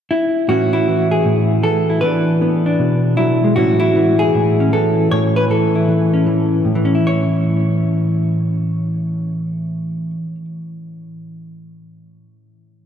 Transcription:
0.11 E4
0.48 A2 E3 C#4 E4 F#4
0.73 E4
0.88 E3
1.11 G#4
1.25 A2
1.63 E3 A4
1.90 E4
2.01 E3 B3 D4 B4
2.42 B3
2.66 D4
2.79 B2
3.17 F#3 E4
3.44 G#3
3.56 A2 E3 C#4 E4 F#4
3.80 E4
3.96 E3
4.19 G#4
4.34 A2 E4
4.60 C#4
4.73 E3 A4
5.11 A2 C#5
5.36 B4
5.50 E3 A4
5.75 E4
5.88 E3
6.14 C#4
6.26 E3
6.65 A2
6.75 E3
6.85 C#4
6.95 E4
7.07 C#5

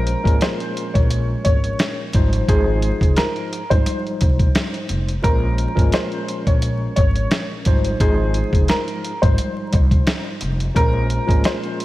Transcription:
Already playing: A#1 A#2 F3 G#3 C#4 A#4 C5
0.07 closed hi-hat
0.23 G#1 A#2 F3 G#3 C#4 A#4, kick
0.27 closed hi-hat
0.41 C5, snare, closed hi-hat
0.60 closed hi-hat
0.77 closed hi-hat
0.94 A#1 C#5, kick, closed hi-hat
1.11 closed hi-hat
1.45 G#1 C#5, kick, closed hi-hat
1.64 closed hi-hat
1.79 snare, closed hi-hat
2.13 G#1 G#2 F3 G3 D#4 C5, kick, closed hi-hat
2.33 closed hi-hat
2.48 G#1 G#2 F3 G#3 D#4 G#4 C5, kick, closed hi-hat
2.82 closed hi-hat
3.01 F1, kick, closed hi-hat
3.17 A#4, snare, closed hi-hat
3.36 closed hi-hat
3.53 closed hi-hat
3.70 G#1 G#2 F3 G3 D#4 C5, kick, closed hi-hat
3.86 closed hi-hat
4.07 closed hi-hat
4.21 C2, kick, closed hi-hat
4.39 kick, closed hi-hat
4.55 snare, closed hi-hat
4.74 closed hi-hat
4.89 F1, closed hi-hat
5.09 closed hi-hat
5.22 A#1 A#2 F3 G#3 C#4 A#4 C5, kick, closed hi-hat
5.58 closed hi-hat
5.75 G#1 A#2 F3 G#3 C#4 A#4, kick
5.79 closed hi-hat
5.92 C5, snare, closed hi-hat
6.12 closed hi-hat
6.28 closed hi-hat
6.47 A#1 C#5, kick, closed hi-hat
6.62 closed hi-hat
6.96 G#1 C#5, kick, closed hi-hat
7.16 closed hi-hat
7.31 snare, closed hi-hat
7.65 G#1 G#2 F3 G3 D#4 C5, kick, closed hi-hat
7.84 closed hi-hat
8.00 G#1 G#2 F3 G#3 D#4 G#4 C5, kick, closed hi-hat
8.34 closed hi-hat
8.53 F1, kick, closed hi-hat
8.68 A#4, snare, closed hi-hat
8.88 closed hi-hat
9.04 closed hi-hat
9.22 G#1 G#2 F3 G3 D#4 C5, kick, closed hi-hat
9.38 closed hi-hat
9.73 C2, kick, closed hi-hat
9.91 kick, closed hi-hat
10.07 snare, closed hi-hat
10.41 F1, closed hi-hat
10.60 closed hi-hat
10.74 A#1 A#2 F3 G#3 C#4 A#4 C5, kick, closed hi-hat
11.10 closed hi-hat
11.26 G#1 A#2 F3 G#3 C#4 A#4, kick
11.30 closed hi-hat
11.44 C5, snare, closed hi-hat
11.64 closed hi-hat
11.80 closed hi-hat

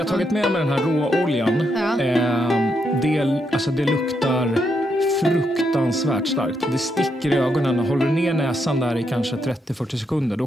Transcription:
Already playing: E4
0.09 C4
0.44 E4 B4
0.78 C4 A4
1.12 D4 G4
1.47 C4 F4
1.81 E5
2.15 C4 E4
2.50 E4 G4
2.84 B3
3.19 D4
3.53 E4
3.87 C4 B4
4.22 B3 A4
4.56 E4 G4
4.90 G4
5.24 F4 E5
5.59 E4
5.93 C4
6.28 C4
6.62 E4 A4
6.97 C4 G4
7.31 D4 F4
7.66 C4
7.99 E4
8.34 C4
8.68 E4
9.02 B3
9.36 D4

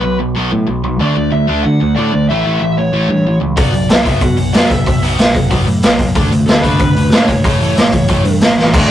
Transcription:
Already playing: B4
0.03 B1 B2 F#3
0.19 B2 F#3
0.35 B1 B2 F#3 B3
0.52 A2 B2 F#3
0.67 B1 B2 F#3
0.84 B1 B2 F#3
0.99 D2 D3 A3 D4 D5
1.16 D2 D3 A3
1.31 D2 D3 A3 E5
1.47 D2 D3 A3 D4
1.64 D3 A3 F#5
1.80 D2 D3 A3
1.95 A2 D3 A3 D4 D5
2.13 D2 D3 A3
2.29 A1 A2 E3 A3 E5
2.46 A1 A2 E3 A3
2.61 A1 A2 E3 E5
2.78 A2 E3 C#5
2.92 A1 A2 E3 A3
3.09 G2 A2 E3
3.25 A1 A2 E3
3.40 C#2 A2 E3
3.56 B1 B2 F#3 B3 D5, kick, open hi-hat
3.73 B1 B2 F#3, open hi-hat
3.89 B1 B2 F#3 E5, snare, open hi-hat
4.04 B1 B2 F#3 B3, kick, open hi-hat
4.21 B2 F#3 F#5, kick, open hi-hat
4.37 B1 B2 F#3, open hi-hat
4.53 F#2 B2 F#3 B3 D5, snare, open hi-hat
4.68 B1 B2 F#3 E5, kick, open hi-hat
4.86 B1 B2 F#3, kick, open hi-hat
5.02 B1 B2 F#3 B3, open hi-hat
5.09 F#5
5.17 B1 B2 F#3 F#5, snare, open hi-hat
5.35 B2 F#3, kick, open hi-hat
5.50 B1 B2 F#3 B3, kick, open hi-hat
5.67 A2 B2 F#3, open hi-hat
5.82 B1 B2 F#3, snare, open hi-hat
5.98 B1 B2 F#3, kick, open hi-hat
6.15 D2 D3 A3 D4, kick, open hi-hat
6.31 D2 D3 A3, open hi-hat
6.46 D2 D3 A3 A4, snare, open hi-hat
6.60 D2 D3 A3 B4, kick, open hi-hat
6.65 D4
6.79 D3 A3, kick, open hi-hat
6.91 D2 B4
6.96 D3 A3, open hi-hat
7.11 A2 D3 A3 D4, snare, open hi-hat
7.23 C#5
7.28 G1 D3 A3, kick, open hi-hat
7.44 A1 A2 E3 A3, kick, open hi-hat
7.60 A1 A2 E3 A3, open hi-hat
7.76 A1 A2 E3, snare, open hi-hat
7.92 A2 E3, kick, open hi-hat
8.08 A1 A2 E3 A3, kick, open hi-hat
8.24 G2 A2 E3, open hi-hat
8.41 A1 A2 E3, snare, open hi-hat
8.57 A1 A2 E3, snare
8.74 D2 D3 A3 D4, kick, crash
8.88 D5

